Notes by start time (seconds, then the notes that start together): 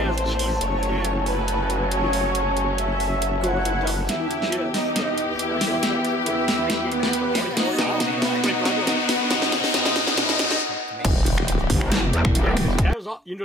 Already playing: A1 E3 A3 C4 E4 C5 A5
0.18 closed hi-hat
0.39 open hi-hat
0.61 F#1 F#3 C#4 F#4 C#5, closed hi-hat
0.83 closed hi-hat
0.99 C#5
1.05 closed hi-hat
1.26 B4, open hi-hat
1.48 closed hi-hat
1.70 closed hi-hat
1.91 C#5, closed hi-hat
2.13 open hi-hat
2.35 closed hi-hat
2.57 closed hi-hat
2.78 E5, closed hi-hat
3.00 open hi-hat
3.22 closed hi-hat, swell
3.44 F#5, closed hi-hat
3.65 closed hi-hat
3.87 open hi-hat
4.09 E2 E3 B3 E4 G4 E5, snare, closed hi-hat, riser
4.31 closed hi-hat
4.42 snare
4.47 B4
4.52 closed hi-hat
4.61 G5
4.74 D#4 D#5, snare, open hi-hat
4.96 snare, closed hi-hat
5.18 closed hi-hat
5.39 E4 E5, closed hi-hat
5.61 snare, open hi-hat
5.83 snare, closed hi-hat
6.05 closed hi-hat
6.26 E4 E5, closed hi-hat
6.48 snare, open hi-hat
6.70 snare, closed hi-hat
6.91 B3 B4, closed hi-hat
7.03 snare
7.13 closed hi-hat
7.35 snare, open hi-hat
7.57 B2 D#4 F#4 D#5, snare, closed hi-hat
7.79 snare, closed hi-hat
8.00 snare, closed hi-hat
8.04 F#5
8.22 B3 B4, snare, open hi-hat
8.44 D#4 D#5, snare, closed hi-hat
8.65 snare, closed hi-hat
8.87 snare, closed hi-hat
9.09 B3 B4, snare, open hi-hat
9.30 D#4 D#5, snare, closed hi-hat
9.42 snare
9.52 snare, closed hi-hat
9.64 snare
9.74 D#4 D#5, snare, closed hi-hat
9.85 snare
9.96 snare, open hi-hat
10.07 snare
10.17 D#4 D#5, snare, closed hi-hat
10.29 snare
10.39 D#4 D#5, snare, closed hi-hat
10.51 snare
11.05 E1 E3 B3 E4 F#4 G4, kick, closed hi-hat, crash, impact
11.26 closed hi-hat
11.32 G3
11.38 finger snap
11.48 closed hi-hat
11.70 G1, kick, open hi-hat
11.81 finger snap
11.92 snare, closed hi-hat
12.13 E2, closed hi-hat
12.25 E1, finger snap, kick
12.35 closed hi-hat
12.57 finger snap, open hi-hat
12.68 E1
12.79 kick, closed hi-hat